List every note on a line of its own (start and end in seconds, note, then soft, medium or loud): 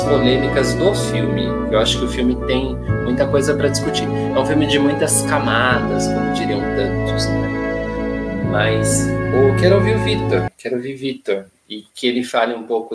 0.03 2.85 B1 soft
0.03 2.65 B1 medium
0.03 2.65 B2 medium
0.03 2.57 A3 medium
0.03 2.58 D4 medium
0.03 0.97 E4 medium
0.03 0.22 A4 medium
0.03 2.38 B4 medium
0.03 0.21 D5 medium
0.03 0.95 E5 medium
0.03 0.97 E5 medium
0.28 0.66 F#4 soft
0.51 0.75 E4 soft
0.51 0.68 A4 soft
0.51 0.67 D5 soft
0.75 1.13 F#4 soft
0.98 1.38 A3 soft
0.98 1.94 D4 medium
0.98 1.16 A4 soft
0.98 1.94 D5 medium
0.98 1.15 D5 soft
0.98 1.92 D5 soft
1.23 1.61 A4 soft
1.47 1.63 A4 soft
1.47 1.85 D5 soft
1.47 1.63 D5 soft
1.70 2.09 F#4 soft
1.94 2.32 A4 soft
1.94 2.11 A4 soft
1.94 2.10 D5 soft
2.18 2.56 D5 soft
2.41 2.80 F#4 soft
2.41 2.58 A4 soft
2.41 2.57 D5 soft
2.65 2.89 A4 soft
2.88 5.65 A1 soft
2.88 3.73 A1 medium
2.88 4.27 A2 medium
2.88 3.73 A2 medium
2.88 5.66 A3 medium
2.88 3.56 C#4 medium
2.88 5.66 C#4 medium
2.88 3.05 A4 soft
2.88 3.80 A4 medium
2.88 3.04 C#5 medium
2.88 3.61 C#5 medium
2.88 3.56 C#5 medium
3.12 3.51 C#4 soft
3.36 3.60 B3 soft
3.36 3.53 A4 soft
3.36 3.53 C#5 soft
3.59 3.97 C#4 soft
3.59 3.83 E4 medium
3.59 3.85 E5 medium
3.59 3.84 E5 medium
3.82 4.66 A1 medium
3.82 4.67 A2 medium
3.82 4.21 A3 soft
3.82 4.08 F#4 medium
3.82 4.00 A4 soft
3.82 4.78 C#5 medium
3.82 4.00 C#5 soft
3.82 4.09 F#5 medium
3.82 4.07 F#5 medium
4.07 4.31 G#4 medium
4.07 4.45 A4 soft
4.07 4.32 G#5 medium
4.07 4.31 G#5 medium
4.30 4.77 A4 medium
4.30 4.48 A4 soft
4.30 4.68 C#5 soft
4.30 4.48 C#5 soft
4.30 4.75 A5 medium
4.30 4.78 A5 medium
4.53 4.91 C#4 soft
4.76 5.59 A1 medium
4.76 5.60 A2 medium
4.76 5.15 A3 soft
4.76 5.70 G#4 medium
4.76 4.96 A4 soft
4.76 5.24 B4 medium
4.76 4.94 C#5 soft
4.76 5.71 G#5 medium
4.76 5.70 G#5 medium
5.00 5.38 C#5 soft
5.24 5.70 A3 soft
5.24 5.61 C#4 soft
5.24 5.41 A4 soft
5.24 5.40 C#5 soft
5.47 5.84 A4 soft
5.69 6.50 A1 medium
5.69 8.39 A1 soft
5.69 6.50 A2 medium
5.69 8.39 A3 medium
5.69 8.39 C#4 medium
5.69 6.58 F#4 medium
5.69 5.87 A4 medium
5.69 5.86 C#5 medium
5.69 6.15 C#5 medium
5.69 6.61 F#5 medium
5.69 6.59 F#5 medium
5.93 6.29 C#4 soft
6.15 6.38 B3 soft
6.15 6.32 A4 soft
6.15 6.60 B4 medium
6.15 6.33 C#5 soft
6.38 6.74 C#4 soft
6.60 7.41 A1 medium
6.60 7.41 A2 medium
6.60 6.97 A3 soft
6.60 8.42 E4 medium
6.60 6.77 A4 soft
6.60 7.05 C#5 medium
6.60 6.77 C#5 soft
6.60 8.44 E5 medium
6.60 8.43 E5 medium
6.83 7.20 A4 soft
7.05 7.23 A4 soft
7.05 8.42 B4 medium
7.05 7.42 C#5 soft
7.05 7.24 C#5 soft
7.29 7.65 C#4 soft
7.51 8.32 A1 medium
7.51 8.32 A2 medium
7.51 7.88 A4 soft
7.51 7.69 A4 soft
7.51 7.70 C#5 soft
7.75 8.11 C#5 soft
7.97 8.33 C#4 soft
7.97 8.14 A4 soft
7.97 8.14 C#5 soft
8.20 8.43 A4 soft
8.42 9.24 A1 medium
8.42 10.48 A1 soft
8.42 9.24 A2 medium
8.42 9.77 A2 medium
8.42 10.13 F#3 medium
8.42 9.81 C#4 medium
8.42 10.13 C#4 medium
8.42 10.25 F#4 medium
8.42 8.89 A4 medium
8.42 10.24 C#5 medium
8.42 9.51 C#5 medium
8.42 9.78 C#5 medium
8.67 9.03 C#4 soft
8.89 9.12 B3 soft
8.89 9.35 F#4 medium
9.12 9.49 C#4 soft
9.34 10.17 A1 medium
9.34 10.17 A2 medium
9.34 9.72 F#3 soft
9.34 9.80 A4 medium
9.58 9.95 F#4 soft
9.81 10.48 F#4 medium
9.81 10.29 A4 medium
9.81 10.19 C#5 soft
9.81 10.31 A5 medium
9.81 10.29 A5 medium
10.05 10.43 C#4 soft
10.28 10.48 A1 medium
10.28 10.48 A2 medium
10.28 10.48 F#3 soft
10.28 10.48 C#4 soft
10.28 10.48 F#4 medium
10.28 10.48 F#4 soft
10.28 10.48 C#5 medium
10.28 10.48 F#5 medium